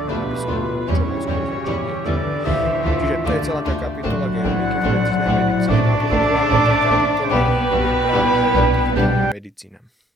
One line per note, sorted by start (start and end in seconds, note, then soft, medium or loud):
0.00 0.70 D3 medium
0.00 0.92 D3 medium
0.00 0.92 F3 soft
0.00 0.70 A3 medium
0.00 0.67 D4 soft
0.00 0.47 F4 soft
0.00 0.10 A4 medium
0.00 0.27 D5 soft
0.00 0.92 A5 medium
0.08 0.17 D2 medium
0.08 0.87 B2 medium
0.08 0.17 A3 medium
0.08 0.89 B3 medium
0.08 0.17 D4 medium
0.08 0.18 F4 medium
0.08 0.46 G4 medium
0.08 0.87 G4 medium
0.08 0.72 B4 medium
0.08 0.91 B4 medium
0.08 0.91 F5 medium
0.29 0.91 D5 medium
0.47 0.58 D2 medium
0.47 0.57 A3 medium
0.47 0.55 D4 medium
0.47 0.89 F4 medium
0.47 0.91 F4 soft
0.47 0.57 F4 medium
0.68 0.91 D4 soft
0.87 0.97 E2 medium
0.87 2.06 C#3 medium
0.87 2.46 E3 medium
0.87 2.49 E3 medium
0.87 2.42 G3 medium
0.87 0.97 G3 medium
0.87 0.96 C#4 medium
0.87 2.06 C#4 medium
0.87 1.26 E4 medium
0.87 0.96 E4 medium
0.87 2.07 G4 medium
0.87 2.05 C#5 medium
0.87 2.04 C#5 medium
1.07 2.05 C#4 soft
1.25 1.35 E2 medium
1.25 1.36 C#4 soft
1.25 1.35 E4 soft
1.25 1.67 F#4 medium
1.25 1.86 G4 medium
1.29 1.37 G3 medium
1.46 2.49 G5 medium
1.65 1.75 E2 medium
1.65 1.75 G3 medium
1.65 1.75 C#4 medium
1.65 1.75 E4 medium
1.65 2.07 G4 medium
1.65 2.49 C#5 medium
1.87 2.50 G4 medium
2.05 2.13 E2 medium
2.05 2.46 D3 medium
2.05 2.14 G3 medium
2.05 2.49 C#4 medium
2.05 2.15 C#4 medium
2.05 2.46 D4 medium
2.05 2.13 E4 medium
2.05 2.47 A4 medium
2.05 2.47 B4 medium
2.05 2.46 D5 medium
2.27 2.50 G3 soft
2.44 2.53 D2 medium
2.44 3.25 D3 medium
2.44 4.09 D3 medium
2.44 3.24 E3 medium
2.44 2.54 A3 medium
2.44 3.26 A3 medium
2.44 2.54 D4 medium
2.44 3.27 E4 medium
2.44 2.53 F4 medium
2.44 2.87 G4 medium
2.44 3.01 C5 medium
2.44 3.00 E5 loud
2.44 3.27 E5 medium
2.67 3.85 D4 soft
2.85 2.95 D2 medium
2.85 2.94 A3 medium
2.85 2.95 D4 medium
2.85 2.93 F4 medium
2.85 3.27 F4 medium
2.85 3.65 F4 medium
3.07 6.97 A5 medium
3.24 3.35 D2 medium
3.24 3.65 D3 medium
3.24 4.03 D3 medium
3.24 3.34 A3 medium
3.24 4.04 A3 medium
3.24 3.34 D4 medium
3.24 3.66 D4 medium
3.24 3.33 F4 medium
3.24 4.03 G4 medium
3.24 3.63 A4 medium
3.24 3.62 D5 medium
3.24 3.66 D5 medium
3.24 4.08 F5 medium
3.47 4.62 D5 medium
3.65 3.75 D2 medium
3.65 3.74 A3 medium
3.65 3.75 D4 medium
3.65 3.73 F4 medium
3.65 4.08 F4 medium
3.86 7.76 D4 medium
4.03 4.14 A1 medium
4.03 7.35 A2 medium
4.03 5.67 D3 medium
4.03 5.65 F#3 medium
4.03 4.12 A3 medium
4.03 5.67 A3 medium
4.03 4.12 C4 medium
4.03 4.12 D4 medium
4.03 4.45 F#4 medium
4.03 5.67 F#4 loud
4.03 5.69 D5 medium
4.03 5.65 F#5 medium
4.03 5.71 F#5 loud
4.24 5.45 A3 medium
4.43 4.53 A1 medium
4.43 4.51 A3 medium
4.43 4.53 C4 medium
4.43 4.52 D4 medium
4.43 4.84 E4 medium
4.43 5.24 C5 medium
4.63 6.29 D5 medium
4.82 4.93 A1 medium
4.82 4.92 A3 medium
4.82 4.92 C4 medium
4.82 5.27 D4 medium
4.82 4.91 D4 medium
4.82 6.49 C6 medium
5.04 6.69 A4 medium
5.25 5.35 A1 medium
5.25 5.34 A3 medium
5.25 5.35 C4 medium
5.25 5.33 D4 medium
5.25 5.70 E4 medium
5.25 6.09 C5 medium
5.46 5.88 A3 medium
5.68 5.79 A1 medium
5.68 7.28 D3 medium
5.68 7.34 F#3 medium
5.68 7.28 A3 medium
5.68 5.78 A3 medium
5.68 5.79 C4 medium
5.68 5.77 D4 medium
5.68 7.31 D4 loud
5.68 6.12 F#4 medium
5.68 7.26 D5 loud
5.68 7.32 D5 loud
5.68 7.29 A5 loud
5.68 7.31 D6 loud
5.89 7.08 A3 medium
6.10 6.19 A1 medium
6.10 6.19 A3 medium
6.10 6.19 C4 medium
6.10 6.19 D4 medium
6.10 7.05 A4 medium
6.10 6.88 C5 medium
6.50 6.59 A1 medium
6.50 6.59 A3 medium
6.50 6.59 C4 medium
6.50 6.59 D4 medium
6.50 7.34 C6 medium
6.90 6.99 A1 medium
6.90 6.99 A3 medium
6.90 6.98 C4 medium
6.90 6.98 D4 medium
7.10 7.34 A3 medium
7.25 7.32 C5 medium
7.29 7.40 B1 medium
7.29 8.94 B2 medium
7.29 8.92 B2 medium
7.29 8.96 G3 medium
7.29 7.39 G3 medium
7.29 8.92 B3 loud
7.29 7.38 B3 medium
7.29 7.37 D4 medium
7.29 7.73 G4 medium
7.29 8.95 B4 loud
7.29 8.93 B4 loud
7.29 8.94 G5 loud
7.29 8.96 B5 loud
7.51 8.73 G3 medium
7.71 7.80 B1 medium
7.71 7.81 G3 medium
7.71 7.80 B3 medium
7.71 7.79 D4 medium
7.71 8.14 F#4 medium
7.92 9.32 D5 medium
8.12 8.21 B1 medium
8.12 8.21 G3 medium
8.12 8.22 B3 medium
8.12 8.22 D4 medium
8.12 8.97 E4 medium
8.12 9.32 B5 medium
8.34 9.32 G4 medium
8.54 8.63 B1 medium
8.54 8.62 G3 medium
8.54 8.63 B3 medium
8.54 8.64 D4 medium
8.74 9.32 G3 medium
8.93 9.05 B1 medium
8.93 9.32 B2 medium
8.93 9.32 G3 medium
8.93 9.04 G3 medium
8.93 9.04 B3 medium
8.93 9.32 D4 medium
8.93 9.04 D4 medium
8.93 9.32 G4 loud
8.93 9.32 D5 medium
8.93 9.32 G5 medium
8.93 9.32 G5 loud
8.99 9.32 B2 medium
8.99 9.32 G3 medium
9.15 9.32 B3 medium